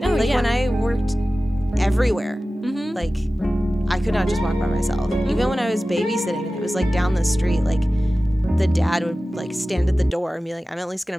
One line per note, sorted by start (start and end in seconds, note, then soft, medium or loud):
0.02 1.69 F1 loud
0.02 0.42 G#3 medium
0.02 0.43 C4 medium
0.02 0.44 D#4 medium
0.02 2.54 G#4 medium
0.07 0.45 G5 medium
0.69 1.31 G#3 medium
0.69 1.32 C4 medium
0.69 1.32 D#4 medium
0.74 1.33 G5 medium
1.73 2.09 A#1 loud
1.73 2.80 G#3 medium
1.73 2.80 C#4 medium
1.73 2.81 D4 medium
1.78 2.82 F#4 medium
3.01 3.36 D1 medium
3.39 5.07 D#1 loud
3.39 3.80 F#3 medium
3.39 3.81 G#3 medium
3.39 3.81 C#4 medium
3.44 3.82 F4 medium
4.07 4.69 F#3 medium
4.07 4.70 G#3 medium
4.07 4.71 C#4 medium
4.12 4.71 F4 medium
4.27 5.11 A#4 medium
5.09 5.48 D#1 medium
5.09 6.17 F#3 medium
5.09 6.17 G#3 medium
5.09 6.18 C#4 medium
5.09 5.96 C#5 loud
5.13 6.19 F4 medium
5.97 6.54 A#4 medium
6.54 6.76 G#4 medium
6.77 7.17 F#3 medium
6.77 7.18 A3 soft
6.77 7.19 C4 medium
6.81 8.45 G#1 loud
6.81 7.20 D#4 medium
6.81 9.30 A4 medium
7.44 8.06 F#3 medium
7.44 8.07 A3 medium
7.44 8.08 C4 medium
7.48 8.09 D#4 medium
8.44 9.53 F#3 medium
8.44 9.54 A3 medium
8.44 9.32 C4 medium
8.49 8.85 D#2 medium
8.49 9.33 D#4 medium
9.33 9.74 D#4 medium
9.33 9.73 F#4 medium
9.76 10.11 C2 medium
9.76 10.00 F4 medium
9.76 9.99 G#4 medium
10.00 10.11 C4 soft
10.00 10.11 D#4 medium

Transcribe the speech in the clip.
Oh, like when. I worked everywhere, mm-hmm. like I could not just walk by myself. Even when I was babysitting and it was like down the street, like the dad would like stand at the door and be like, "I'm at least gonna